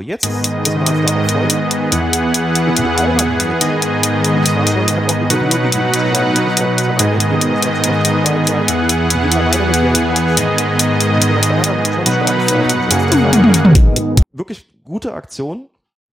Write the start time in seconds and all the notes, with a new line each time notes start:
0.23 G#2 D#3 B3 G#4 D#5, closed hi-hat
0.44 closed hi-hat
0.65 closed hi-hat
0.86 closed hi-hat
1.08 closed hi-hat
1.29 closed hi-hat
1.50 closed hi-hat
1.71 closed hi-hat
1.92 E2 E3 F#5, closed hi-hat
2.13 closed hi-hat
2.34 closed hi-hat
2.55 closed hi-hat
2.77 closed hi-hat
2.98 closed hi-hat
3.19 closed hi-hat
3.40 closed hi-hat
3.61 G#2 D#3 D#5, closed hi-hat
3.82 closed hi-hat
4.03 closed hi-hat
4.25 closed hi-hat
4.46 closed hi-hat
4.67 closed hi-hat
4.88 closed hi-hat
5.09 closed hi-hat
5.30 B2 F#3 D#4 B4 F#5, closed hi-hat
5.51 closed hi-hat
5.72 closed hi-hat
5.94 closed hi-hat
6.15 closed hi-hat
6.36 closed hi-hat
6.57 closed hi-hat
6.78 closed hi-hat
6.99 G#2 D#3 B3 G#4 D#5, closed hi-hat
7.20 closed hi-hat
7.41 closed hi-hat
7.62 closed hi-hat
7.84 closed hi-hat
8.05 closed hi-hat
8.26 closed hi-hat
8.47 closed hi-hat
8.68 E2 E3 F#5, closed hi-hat
8.89 closed hi-hat
9.10 closed hi-hat
9.32 closed hi-hat
9.53 closed hi-hat
9.74 closed hi-hat
9.95 closed hi-hat
10.16 closed hi-hat
10.37 G#2 D#3 D#5, closed hi-hat
10.58 closed hi-hat
10.79 closed hi-hat
11.01 closed hi-hat
11.22 closed hi-hat
11.43 closed hi-hat
11.64 closed hi-hat
11.85 closed hi-hat
12.06 B2 F#3 D#4 B4 F#5, closed hi-hat
12.27 closed hi-hat
12.48 closed hi-hat
12.69 closed hi-hat
12.91 F#2 C#3 A#3 G#4, closed hi-hat
13.12 closed hi-hat, high tom
13.33 closed hi-hat, mid tom
13.44 mid tom
13.54 closed hi-hat
13.65 mid tom
13.75 G#2 D#3 B3 G#4 D#5, kick, closed hi-hat
13.96 closed hi-hat
14.17 kick, closed hi-hat